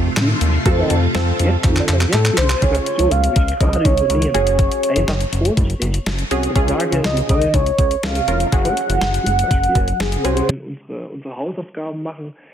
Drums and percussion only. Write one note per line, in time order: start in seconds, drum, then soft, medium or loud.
0.17 snare loud
0.17 clap loud
0.17 closed hi-hat medium
0.41 closed hi-hat medium
0.66 kick loud
0.66 closed hi-hat medium
0.90 closed hi-hat medium
1.15 snare loud
1.15 closed hi-hat medium
1.39 closed hi-hat medium
1.64 kick medium
1.64 clap medium
1.64 closed hi-hat medium
1.76 clap medium
1.89 clap medium
1.89 closed hi-hat medium
2.01 clap medium
2.13 clap medium
2.13 closed hi-hat medium
2.25 clap medium
2.38 clap loud
2.38 closed hi-hat medium
2.50 clap medium
2.62 kick loud
2.62 closed hi-hat medium
2.75 closed hi-hat medium
2.86 closed hi-hat medium
2.99 closed hi-hat medium
3.11 closed hi-hat medium
3.24 closed hi-hat medium
3.36 kick medium
3.36 closed hi-hat medium
3.48 closed hi-hat medium
3.61 kick medium
3.61 closed hi-hat medium
3.73 closed hi-hat soft
3.85 kick medium
3.85 closed hi-hat medium
3.97 closed hi-hat soft
4.10 closed hi-hat medium
4.22 closed hi-hat medium
4.35 closed hi-hat medium
4.47 closed hi-hat medium
4.59 kick loud
4.59 closed hi-hat medium
4.72 closed hi-hat medium
4.83 closed hi-hat medium
4.96 closed hi-hat medium
5.08 snare medium
5.08 closed hi-hat medium
5.21 closed hi-hat medium
5.33 closed hi-hat medium
5.45 closed hi-hat medium
5.57 kick medium
5.57 closed hi-hat medium
5.70 closed hi-hat soft
5.82 closed hi-hat medium
5.94 closed hi-hat soft
6.06 snare loud
6.06 closed hi-hat medium
6.19 closed hi-hat medium
6.31 closed hi-hat medium
6.43 closed hi-hat medium
6.56 kick loud
6.56 closed hi-hat medium
6.68 closed hi-hat medium
6.80 closed hi-hat medium
6.92 closed hi-hat medium
7.04 snare medium
7.04 closed hi-hat medium
7.17 closed hi-hat medium
7.29 kick medium
7.29 closed hi-hat medium
7.42 closed hi-hat medium
7.54 kick medium
7.54 closed hi-hat medium
7.66 closed hi-hat soft
7.78 kick medium
7.78 closed hi-hat medium
7.91 closed hi-hat soft
8.03 snare loud
8.03 closed hi-hat medium
8.15 closed hi-hat medium
8.28 closed hi-hat medium
8.40 closed hi-hat medium
8.52 kick loud
8.52 closed hi-hat medium
8.65 closed hi-hat medium
8.77 closed hi-hat medium
8.90 closed hi-hat medium
9.01 snare medium
9.01 closed hi-hat medium
9.14 closed hi-hat medium
9.26 closed hi-hat medium
9.39 closed hi-hat medium
9.51 kick medium
9.51 closed hi-hat medium
9.64 closed hi-hat soft
9.75 kick medium
9.75 closed hi-hat medium
9.88 closed hi-hat soft
10.00 snare loud
10.00 closed hi-hat medium
10.12 closed hi-hat medium
10.25 closed hi-hat medium
10.37 closed hi-hat medium